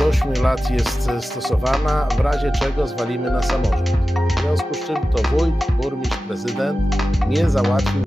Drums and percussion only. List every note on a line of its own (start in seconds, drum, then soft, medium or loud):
0.13 kick loud
0.13 closed hi-hat soft
0.21 low woodblock medium
0.35 closed hi-hat medium
0.43 kick loud
0.57 closed hi-hat soft
0.65 low woodblock soft
0.79 kick medium
0.79 closed hi-hat medium
0.87 clap loud
1.08 low woodblock medium
1.22 closed hi-hat medium
1.30 closed hi-hat soft
1.44 low woodblock medium
1.52 kick loud
1.66 closed hi-hat medium
1.74 clap loud
1.88 closed hi-hat soft
2.10 closed hi-hat medium
2.10 low woodblock medium
2.18 kick loud
2.33 closed hi-hat soft
2.54 kick medium
2.54 closed hi-hat medium
2.62 clap loud
2.98 closed hi-hat medium
3.42 closed hi-hat medium
3.42 low woodblock soft
3.50 clap loud
3.64 kick loud
3.64 closed hi-hat soft
3.72 low woodblock medium
3.86 closed hi-hat soft
3.94 kick loud
4.08 closed hi-hat soft
4.16 low woodblock soft
4.29 kick medium
4.29 closed hi-hat medium
4.37 clap loud
4.59 low woodblock medium
4.74 closed hi-hat medium
4.81 closed hi-hat soft
4.95 low woodblock medium
5.03 kick loud
5.17 closed hi-hat medium
5.25 clap medium
5.39 closed hi-hat soft
5.61 closed hi-hat medium
5.61 low woodblock medium
5.68 kick loud
5.82 closed hi-hat soft
6.04 kick medium
6.04 closed hi-hat medium
6.12 clap loud
6.48 closed hi-hat medium
6.92 closed hi-hat medium
6.92 low woodblock soft
7.00 clap medium
7.13 kick loud
7.13 closed hi-hat soft
7.21 low woodblock medium
7.35 closed hi-hat medium
7.43 kick loud
7.58 closed hi-hat soft
7.65 clap medium
7.65 low woodblock soft
7.79 kick medium
7.79 closed hi-hat medium
7.87 clap loud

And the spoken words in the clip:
8 lat jest stosowana, w razie czego zwalimy na samorząd. W związku z czym to wójt, burmistrz, prezydent nie załatwił